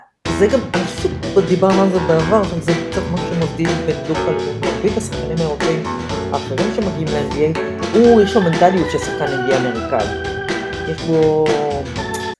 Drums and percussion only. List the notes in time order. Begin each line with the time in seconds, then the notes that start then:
0.26 kick, closed hi-hat, muted conga
0.49 closed hi-hat, muted conga
0.62 high conga
0.74 finger snap, snare, closed hi-hat
0.85 high conga
0.98 kick, closed hi-hat, muted conga
1.11 low conga
1.23 kick, closed hi-hat, muted conga, low conga
1.37 snare
1.47 closed hi-hat, high conga
1.60 high conga
1.70 finger snap, snare, closed hi-hat
1.83 high conga
1.94 closed hi-hat
2.07 snare
2.19 kick, closed hi-hat
2.43 kick, closed hi-hat, muted conga
2.57 high conga
2.68 finger snap, snare, closed hi-hat
2.80 high conga
2.92 kick, closed hi-hat
3.04 closed hi-hat, low conga
3.17 kick, closed hi-hat, low conga
3.31 snare
3.42 kick, closed hi-hat, high conga
3.54 high conga
3.65 finger snap, snare, closed hi-hat
3.78 high conga
3.90 kick, closed hi-hat
4.03 snare
4.15 kick, closed hi-hat, muted conga
4.39 closed hi-hat
4.52 high conga
4.63 finger snap, snare, closed hi-hat, muted conga
4.76 high conga
4.87 kick, closed hi-hat, muted conga
5.02 low conga
5.12 kick, closed hi-hat, muted conga, low conga
5.37 closed hi-hat, muted conga, high conga
5.50 high conga
5.60 finger snap, snare, closed hi-hat, muted conga
5.73 high conga
5.85 closed hi-hat, muted conga
5.98 snare
6.09 kick, closed hi-hat, muted conga
6.34 closed hi-hat, muted conga
6.46 high conga
6.58 finger snap, snare, closed hi-hat
6.70 high conga
6.82 kick, closed hi-hat, muted conga
6.95 low conga
7.07 kick, closed hi-hat, muted conga, low conga
7.31 kick, closed hi-hat, high conga
7.43 high conga
7.55 finger snap, muted conga
7.67 high conga
7.78 snare, muted conga
7.93 snare
8.04 kick, closed hi-hat
8.28 closed hi-hat
8.53 finger snap, snare, closed hi-hat
8.77 kick, closed hi-hat
9.02 kick, closed hi-hat
9.27 closed hi-hat
9.51 finger snap, snare, closed hi-hat
9.75 closed hi-hat
10.00 kick, closed hi-hat
10.24 kick, closed hi-hat
10.49 finger snap, snare, closed hi-hat
10.73 kick, closed hi-hat
10.86 closed hi-hat
10.98 kick, closed hi-hat
11.12 snare
11.23 kick, closed hi-hat
11.46 finger snap, snare, closed hi-hat
11.70 kick, closed hi-hat
11.84 snare
11.96 kick, closed hi-hat
12.20 closed hi-hat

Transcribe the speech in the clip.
זה גם, אני חושבת שדיברנו על זה בעבר, חושבת שזה קצת משהו שמבדיל בין לוקה לבין מרבית השחקנים האירופאים האחרים שמגיעים ל-NBA, הוא, יש לו מנטליות של שחקן NBA אמריקאי. יש בו,